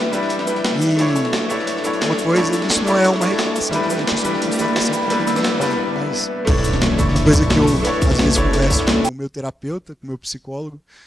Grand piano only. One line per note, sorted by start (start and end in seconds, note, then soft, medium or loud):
0.00 0.12 G3 loud
0.00 0.12 D4 medium
0.00 0.13 E4 medium
0.00 0.14 B4 loud
0.12 0.43 G3 medium
0.12 0.45 D4 medium
0.12 0.46 E4 medium
0.12 0.46 B4 loud
0.45 0.96 G3 medium
0.45 0.96 D4 medium
0.45 0.97 E4 medium
0.50 0.98 B4 medium
0.96 1.47 A3 medium
0.96 1.48 D4 medium
0.96 1.49 E4 medium
1.01 1.49 C#5 loud
1.49 1.80 A3 medium
1.49 1.82 D4 medium
1.49 1.83 E4 medium
1.49 1.83 C#5 loud
1.82 2.32 A3 medium
1.82 2.33 D4 medium
1.82 2.34 E4 medium
1.87 2.35 C#5 loud
2.33 2.84 A3 medium
2.33 2.85 D4 medium
2.33 2.86 E4 medium
2.38 2.87 C#5 loud
2.86 3.19 A3 medium
2.86 3.19 D4 medium
2.86 3.20 E4 medium
2.86 3.20 C#5 loud
3.20 3.54 A3 medium
3.20 3.55 D4 medium
3.20 3.55 E4 medium
3.20 3.56 C#5 medium
3.70 4.21 G3 medium
3.70 4.22 D4 medium
3.70 4.23 E4 medium
3.76 4.24 B4 loud
4.23 4.55 G3 medium
4.23 4.57 D4 medium
4.23 4.57 E4 medium
4.23 4.58 B4 loud
4.56 5.06 G3 medium
4.56 5.08 D4 medium
4.56 5.09 E4 medium
4.61 5.10 B4 loud
5.08 5.58 G3 medium
5.08 5.59 D4 medium
5.08 5.60 E4 medium
5.13 5.61 B4 loud
5.60 5.78 G3 medium
5.60 5.79 D4 medium
5.60 5.79 E4 medium
5.60 5.80 B4 loud
6.45 6.96 A3 loud
6.45 6.96 D4 medium
6.45 6.97 E4 medium
6.50 6.98 C#5 loud
6.98 7.29 A3 medium
6.98 7.31 D4 medium
6.98 7.31 E4 medium
6.98 7.32 C#6 loud
7.31 7.80 A3 medium
7.31 7.82 D4 medium
7.31 7.83 E4 medium
7.36 7.84 C#6 loud
7.82 8.33 A3 medium
7.82 8.34 D4 medium
7.82 8.34 E4 medium
7.87 8.35 C#5 loud
8.35 8.68 A3 medium
8.35 8.68 D4 medium
8.35 8.69 E4 medium
8.35 8.69 C#5 loud
8.69 9.03 A3 medium
8.69 9.03 D4 medium
8.69 9.04 E4 medium
8.69 9.04 C#5 loud